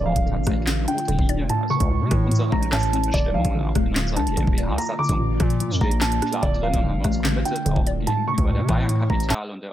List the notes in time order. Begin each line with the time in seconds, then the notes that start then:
Already playing: D1 D3 A3 F4
0.06 F3 F5
0.16 D1, kick, closed hi-hat
0.26 D3
0.36 A1
0.47 A1 A3, kick, cross-stick, closed hi-hat
0.67 D3, snare, clap
0.88 D4 G5, closed hi-hat
0.98 closed hi-hat
1.08 D1 D3, closed hi-hat
1.19 D1, kick
1.29 D5, closed hi-hat
1.39 F1
1.49 A2 A3 E4 C#5 A5, closed hi-hat
1.70 C#3 C#6
1.80 C#2, kick, closed hi-hat
1.91 A2
2.01 C#3
2.11 A2 E3, kick, cross-stick, closed hi-hat
2.31 A2, closed hi-hat
2.52 A1 A3 A#5, kick
2.63 closed hi-hat
2.72 A2 A5, snare, clap
2.83 closed hi-hat
2.93 C#4, closed hi-hat
3.04 closed hi-hat
3.14 D1 D3 A3 F4 D5, kick, closed hi-hat
3.34 D2 F3 F5
3.45 A1, kick, closed hi-hat
3.55 D3
3.75 D1 A3, kick, cross-stick, closed hi-hat
3.96 D3, snare, clap
4.16 D2 D4 A5, closed hi-hat
4.27 D1, closed hi-hat
4.37 A1 D3, closed hi-hat
4.47 D1, kick
4.58 D5, closed hi-hat
4.68 D2
4.78 A#3 D5 A#5, closed hi-hat
4.99 D3 D6
5.09 A1, kick, closed hi-hat
5.19 A#2
5.40 A#2 F3, kick, cross-stick, closed hi-hat
5.50 closed hi-hat
5.60 A#2, closed hi-hat
5.71 F2
5.81 A#1 A#3 A#5, kick
5.91 closed hi-hat
6.01 A#2 A5, snare, clap
6.12 closed hi-hat
6.22 D4, cross-stick, closed hi-hat
6.33 closed hi-hat
6.43 D1 D3 A3 D5, kick, closed hi-hat
6.63 F3 F5
6.74 D1, kick, closed hi-hat
6.84 D3
6.94 A1
7.04 A1 A3, kick, cross-stick, closed hi-hat
7.24 D3, snare, clap
7.45 D4 G5, closed hi-hat
7.56 closed hi-hat
7.66 D1 D3, closed hi-hat
7.76 D1, kick
7.87 D5, closed hi-hat
7.97 F1
8.07 A2 A3 E4 C#5 A5, closed hi-hat
8.28 C#3 C#6
8.38 C#2, kick, closed hi-hat
8.49 A2
8.58 C#3
8.69 A2 E3, kick, cross-stick, closed hi-hat
8.89 A2, closed hi-hat
9.10 A1 A3 A#5, kick
9.20 closed hi-hat
9.30 A2 A5, snare, clap